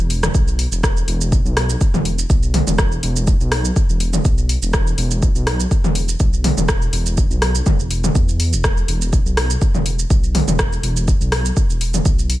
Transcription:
0.00 E1
0.10 open hi-hat
0.23 cross-stick, mid tom, shaker
0.34 B1, kick, shaker
0.48 shaker
0.59 open hi-hat
0.72 E1, shaker
0.83 kick, cross-stick, shaker
0.97 shaker
1.08 E1, open hi-hat
1.21 shaker
1.32 kick, shaker
1.45 B1, shaker
1.57 cross-stick, open hi-hat
1.70 shaker
1.81 kick, shaker
1.94 E1, mid tom, shaker
2.05 open hi-hat
2.19 shaker
2.30 B1, kick, shaker
2.43 shaker
2.54 open hi-hat, mid tom
2.67 E1, mid tom, shaker
2.78 kick, cross-stick, shaker
2.92 shaker
3.03 E1, open hi-hat
3.16 shaker
3.27 kick, shaker
3.41 B1, shaker
3.52 cross-stick, open hi-hat
3.65 shaker
3.76 kick, shaker
3.89 E1, shaker
4.00 open hi-hat
4.13 mid tom, shaker
4.25 B1, kick, shaker
4.38 shaker
4.49 open hi-hat
4.62 E1, shaker
4.73 kick, cross-stick, shaker
4.87 shaker
4.98 E1, open hi-hat
5.11 shaker
5.22 kick, shaker
5.35 B1, shaker
5.47 cross-stick, open hi-hat
5.60 shaker
5.71 kick, shaker
5.84 E1, mid tom, shaker
5.95 open hi-hat
6.09 shaker
6.20 B1, kick, shaker
6.33 shaker
6.44 open hi-hat, mid tom
6.58 E1, mid tom, shaker
6.69 kick, cross-stick, shaker
6.82 shaker
6.93 E1, open hi-hat
7.06 shaker
7.17 kick, shaker
7.31 B1, shaker
7.42 cross-stick, open hi-hat
7.55 shaker
7.66 kick, mid tom, shaker
7.79 E1, shaker
7.91 open hi-hat
8.04 mid tom, shaker
8.15 E2, kick, shaker
8.28 shaker
8.40 open hi-hat
8.53 E1, shaker
8.64 kick, cross-stick, shaker
8.77 shaker
8.88 E1, open hi-hat
9.02 shaker
9.13 kick, shaker
9.26 B1, shaker
9.37 cross-stick, open hi-hat
9.50 shaker
9.62 kick, shaker
9.75 E1, mid tom, shaker
9.86 open hi-hat
9.99 shaker
10.10 B1, kick, shaker
10.24 shaker
10.35 open hi-hat, mid tom
10.48 E1, mid tom, shaker
10.59 kick, cross-stick, shaker
10.73 shaker
10.83 E1, open hi-hat
10.97 shaker
11.08 kick, shaker
11.21 B1, shaker
11.32 cross-stick, open hi-hat
11.45 shaker
11.57 kick, shaker
11.70 E1, shaker
11.81 open hi-hat
11.94 mid tom, shaker
12.05 B1, kick, shaker
12.19 shaker
12.30 open hi-hat

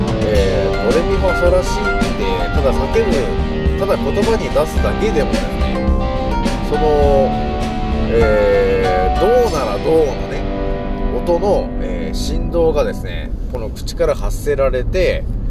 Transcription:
Already playing: E4 F#4 A4 D5 E5
0.07 A2 D3 F#3 A3 D4 F#4 F#5, mid tom
0.11 E4
0.20 A3 D4 F#4, floor tom
0.35 G2 D3 G3 B3 D4, kick, crash
0.39 G4
0.62 G3 B3 D4 G4, open hi-hat
0.73 G4 F5
0.78 G3 B3 D4
0.89 G2 D3 G3 B3 D4 D5, snare, open hi-hat
0.94 G4
1.11 A#4
1.17 G2 G3 B3 D4 G4, kick, open hi-hat
1.28 F5
1.33 muted overdriven electric guitar stroke
1.45 D5, kick, open hi-hat
1.58 G3 B3 D4 G4
1.66 A#4
1.72 G2 G3 B3 D4 G4, open hi-hat
1.84 F5, muted overdriven electric guitar stroke
2.00 G2 D3 G3 B3 D4 G4 D5, snare, open hi-hat
2.12 G3 B3 D4 G4
2.21 A#4
2.27 G3 B3 D4 G4, open hi-hat
2.40 B3 D4 G4 F5
2.54 D#2 D#3 G3 A#3 D#4 G4 D5, kick, open hi-hat
2.75 A#4
2.82 D#3 A#3 D#4, open hi-hat
2.86 G4
2.94 G4
2.98 A#3 D#4
3.09 D#3 G3 A#3 D#4 G4, snare, open hi-hat
3.36 D#2 D#3 G3 A#3 D#4, kick, open hi-hat
3.40 G4
3.52 muted overdriven electric guitar stroke
3.65 kick, open hi-hat
3.79 A#3 D#4 G4
3.91 D#2 D#3 G3 A#3, open hi-hat
3.96 D#4 G4
4.06 A#3 D#4 G4, muted overdriven electric guitar stroke
4.20 D#3 G3 A#3, snare, open hi-hat
4.24 D#4 G4
4.34 A#3 D#4 G4
4.46 D#3 G3 A#3 G4, snare, open hi-hat
4.50 A#3 D#4 G4
4.62 A#3 D#4 G4
4.75 C2 C3 E3 G3 C4 D4 E4 G4 G5, kick, open hi-hat
5.04 E3 G3 C4 G4, open hi-hat
5.16 C4 D4 E4
5.31 C3 E3 G3 C4 D4 E4 G4, snare, open hi-hat
5.59 C2 E3 G3 C4 D4 E4 D5, kick, open hi-hat
5.63 G4
5.74 C5, muted overdriven electric guitar stroke
5.87 kick, open hi-hat
6.00 C4 D4 E4 G4
6.05 G3
6.16 C2 E3 G3 C4 D4 E4 G4, open hi-hat
6.29 C4 D4 E4 A#4, muted overdriven electric guitar stroke
6.43 C3 E3 G3 C4 D4 E4 G4, snare, open hi-hat
6.58 C4 D4 E4
6.72 E3 G3 C4 D4 E4 F#4 G4, open hi-hat
6.88 G3 C4 G4
7.01 D2 D3 F#3 A3 D4 E4 F#4, kick, open hi-hat
7.31 D3 A3 D4 F#4, open hi-hat
7.46 A3 D4 E4
7.60 D3 F#3 A3 D4 E4 F#4, cross-stick, open hi-hat
7.90 D2 D3 F#3 A3 D4 E4 F#4, kick, open hi-hat
8.06 muted overdriven electric guitar stroke
8.21 A4 F5, kick, open hi-hat
8.36 A3 D4 E4 F#4
8.51 D2 D3 F#3 A3 D4 E4 A4 F5, open hi-hat
8.55 F#4
8.68 muted overdriven electric guitar stroke
8.82 D3 F#3 A3 D4 E4 F#4 D5, cross-stick, open hi-hat
8.87 F#4
8.98 A3 D4 E4
9.12 D3 F#3 A3 E4 F#4 D5, open hi-hat
9.17 D4 F#4
9.31 A3 D4 F#4
9.42 G2 D3
9.46 G3 B3 D4, kick, ride
9.51 B4
9.55 G4

